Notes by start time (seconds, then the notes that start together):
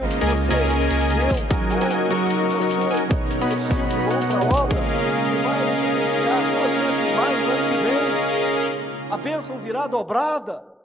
Already playing: C#3 G#3 A#3 D#4 F4 D#5, downlifter
0.11 closed hi-hat
0.21 C#2 C#4 G#4 A#4 D#5 G#5, closed hi-hat
0.30 closed hi-hat
0.49 C#2 C#3 G#3 A#3 C#4 F4 G#4 A#4 D#5 G#5, closed hi-hat
0.53 D#5
0.70 closed hi-hat
0.90 C#2 C#4 G#4 A#4 D#5 G#5, closed hi-hat
1.01 closed hi-hat
1.10 closed hi-hat
1.21 closed hi-hat
1.30 F#3 C#4 A#4, kick, closed hi-hat
1.34 closed hi-hat
1.37 closed hi-hat
1.49 F#3 C#4 D#4 F#4 G#4 A#4 D#5 G#5, kick, closed hi-hat
1.71 closed hi-hat
1.81 F#3 F#4 A#4 D#5 G#5, closed hi-hat
1.90 closed hi-hat
2.09 F#3 C#4 D#4 F#4 G#4 A#4 D#5 C#6, closed hi-hat
2.13 A#4
2.30 closed hi-hat
2.51 closed hi-hat
2.61 closed hi-hat
2.71 closed hi-hat
2.81 closed hi-hat
2.91 F#3 F#4 A#4 D#5 G#5, closed hi-hat
2.94 closed hi-hat
2.97 closed hi-hat
3.09 B2 B3 D#4 G#4, kick, closed hi-hat
3.13 C#5
3.31 closed hi-hat
3.41 B3 F#4 C#5 D#5 B5, closed hi-hat
3.51 closed hi-hat
3.68 B2 B3 D#4 F#4 G#4 C#5 D#5 B5, kick, closed hi-hat
3.73 C#5
3.91 closed hi-hat
4.10 B3 F#4 C#5 D#5 F#5, closed hi-hat
4.21 closed hi-hat
4.30 closed hi-hat
4.41 B2 B3 D#4 G#4 F#5, closed hi-hat
4.50 kick, closed hi-hat
4.54 closed hi-hat
4.57 closed hi-hat
4.68 C#3 G#3 A#3 C#4 D#4 F4 G#4 A#4 D#5 F5, kick
4.72 F4 D#5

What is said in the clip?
o que você deu de bom, o que você investiu de bom para a obra, você vai evidenciar duas vezes mais no ano que vem. A bênção virá dobrada.